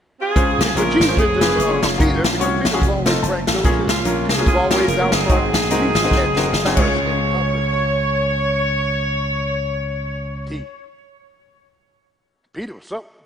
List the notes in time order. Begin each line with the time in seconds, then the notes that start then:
0.19 C4 F4 G#4
0.36 C#2 C#3 C#4 F4 G#4 C5, kick, closed hi-hat
0.59 C2, snare, closed hi-hat
0.75 A#1 C#4 F4 G#4 A#4, closed hi-hat
1.00 G#1, snare, closed hi-hat
1.08 C#4 F4 G#4 C5
1.17 F1 B3 C#4 G#4, kick, closed hi-hat
1.41 C#4 F4 G#4 B4, snare, closed hi-hat
1.58 F#1, closed hi-hat
1.69 C#4 F4 G#4 C#5
1.82 F1 A#3 C#4 F4, snare, closed hi-hat
1.98 F#1 C#4 F4 F#4 A#4, kick, closed hi-hat
2.24 A#1, snare, closed hi-hat
2.40 C2 C#4 F4 F#4 C#5, closed hi-hat
2.65 A#1, snare, closed hi-hat
2.73 C#4 F4 F#4 G#4
2.82 F1, kick, closed hi-hat
3.05 C4 D#4 F4 A4, snare, closed hi-hat
3.23 F#1 C5 A5, closed hi-hat
3.47 A1 A4 F5, snare, closed hi-hat
3.64 A#1 A#2 A#3 C#4 F4 G#4, kick, closed hi-hat
3.87 C#2 G#3 C#4 F4, snare, closed hi-hat
4.05 A#1 A#3 C#4 F4 A#4, closed hi-hat
4.29 C2 G#4, snare, closed hi-hat
4.38 A#3 C#4 F4 G#4
4.46 C#2 C#4 F4 G#4, kick, closed hi-hat
4.70 A#3 C#4 F4 G#4 A#4, snare, closed hi-hat
4.88 F1 A#4, closed hi-hat
5.01 A#3 C#4 F4 A#4
5.12 F#1 C4 D#4 G#4, snare, closed hi-hat
5.29 G#1 G#2 C4 D#4 F#4 G#4, kick, closed hi-hat
5.53 A#1, snare, closed hi-hat
5.70 C2 C4 D#4 F#4 A#4, closed hi-hat
5.94 G#1, snare, closed hi-hat
6.03 C4 D#4 F#4 A#4
6.11 F#1, kick, snare
6.36 C4 D#4 F#4 A#4, snare
6.53 F#1, snare
6.65 C4 D#4 F#4 G#4, snare
6.76 C#2 G#3 C#4 F4 G#4 C#5, kick, crash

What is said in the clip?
See, what Jesus did to uh, Peter, because Peter was always braggadocious, Peter was always out front, Jesus had to embarrass him publicly. Deep. Peter was up.